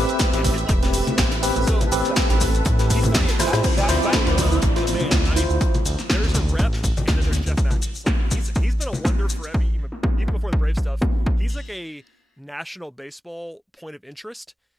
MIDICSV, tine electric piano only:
0, 0, Header, 1, 2, 480
1, 0, Start_track
1, 0, Key_signature, -1, "minor"
1, 0, Tempo, 491803
1, 1634, Time_signature, 4, 2, 24, 8
1, 12101, End_track
2, 0, Start_track
2, 0, Title_t, "Tine electric piano"
2, 0, Program_c, 0, 4
2, 0, Note_on_c, 0, 60, 97
2, 0, Note_on_c, 0, 67, 88
2, 0, Note_on_c, 0, 71, 106
2, 293, Note_off_c, 0, 60, 0
2, 294, Note_off_c, 0, 67, 0
2, 295, Note_off_c, 0, 71, 0
2, 324, Note_on_c, 0, 60, 80
2, 326, Note_on_c, 0, 67, 73
2, 329, Note_on_c, 0, 71, 84
2, 492, Note_off_c, 0, 60, 0
2, 493, Note_off_c, 0, 67, 0
2, 494, Note_off_c, 0, 71, 0
2, 803, Note_on_c, 0, 60, 81
2, 805, Note_on_c, 0, 67, 78
2, 807, Note_on_c, 0, 71, 92
2, 1126, Note_off_c, 0, 60, 0
2, 1127, Note_off_c, 0, 67, 0
2, 1128, Note_off_c, 0, 71, 0
2, 1151, Note_on_c, 0, 60, 77
2, 1154, Note_on_c, 0, 67, 68
2, 1156, Note_on_c, 0, 72, 83
2, 1272, Note_off_c, 0, 60, 0
2, 1273, Note_off_c, 0, 67, 0
2, 1275, Note_off_c, 0, 72, 0
2, 1391, Note_on_c, 0, 60, 103
2, 1394, Note_on_c, 0, 67, 87
2, 1396, Note_on_c, 0, 71, 112
2, 1846, Note_off_c, 0, 60, 0
2, 1848, Note_off_c, 0, 67, 0
2, 1849, Note_off_c, 0, 71, 0
2, 1872, Note_on_c, 0, 60, 95
2, 1874, Note_on_c, 0, 67, 91
2, 1876, Note_on_c, 0, 71, 106
2, 2213, Note_off_c, 0, 60, 0
2, 2214, Note_off_c, 0, 67, 0
2, 2216, Note_off_c, 0, 71, 0
2, 2243, Note_on_c, 0, 60, 80
2, 2246, Note_on_c, 0, 67, 73
2, 2248, Note_on_c, 0, 71, 86
2, 2412, Note_off_c, 0, 60, 0
2, 2413, Note_off_c, 0, 67, 0
2, 2414, Note_off_c, 0, 71, 0
2, 2724, Note_on_c, 0, 60, 84
2, 2726, Note_on_c, 0, 67, 74
2, 2728, Note_on_c, 0, 71, 92
2, 3047, Note_off_c, 0, 60, 0
2, 3048, Note_off_c, 0, 67, 0
2, 3049, Note_off_c, 0, 71, 0
2, 3072, Note_on_c, 0, 60, 75
2, 3074, Note_on_c, 0, 67, 69
2, 3075, Note_on_c, 0, 72, 81
2, 3192, Note_off_c, 0, 60, 0
2, 3193, Note_off_c, 0, 67, 0
2, 3194, Note_off_c, 0, 72, 0
2, 3312, Note_on_c, 0, 64, 97
2, 3314, Note_on_c, 0, 65, 90
2, 3317, Note_on_c, 0, 72, 105
2, 3767, Note_off_c, 0, 64, 0
2, 3768, Note_off_c, 0, 65, 0
2, 3769, Note_off_c, 0, 72, 0
2, 3792, Note_on_c, 0, 64, 93
2, 3794, Note_on_c, 0, 65, 83
2, 3797, Note_on_c, 0, 72, 104
2, 4133, Note_off_c, 0, 64, 0
2, 4135, Note_off_c, 0, 65, 0
2, 4136, Note_off_c, 0, 72, 0
2, 4165, Note_on_c, 0, 64, 74
2, 4167, Note_on_c, 0, 65, 69
2, 4169, Note_on_c, 0, 72, 82
2, 4332, Note_off_c, 0, 64, 0
2, 4333, Note_off_c, 0, 65, 0
2, 4335, Note_off_c, 0, 72, 0
2, 4645, Note_on_c, 0, 64, 80
2, 4647, Note_on_c, 0, 65, 75
2, 4649, Note_on_c, 0, 72, 85
2, 4967, Note_off_c, 0, 64, 0
2, 4968, Note_off_c, 0, 65, 0
2, 4969, Note_off_c, 0, 72, 0
2, 4992, Note_on_c, 0, 64, 74
2, 4995, Note_on_c, 0, 65, 66
2, 4996, Note_on_c, 0, 74, 83
2, 5113, Note_off_c, 0, 64, 0
2, 5114, Note_off_c, 0, 65, 0
2, 5115, Note_off_c, 0, 74, 0
2, 5232, Note_on_c, 0, 64, 90
2, 5233, Note_on_c, 0, 65, 89
2, 5236, Note_on_c, 0, 72, 102
2, 5687, Note_off_c, 0, 64, 0
2, 5688, Note_off_c, 0, 65, 0
2, 5689, Note_off_c, 0, 72, 0
2, 12101, End_track
0, 0, End_of_file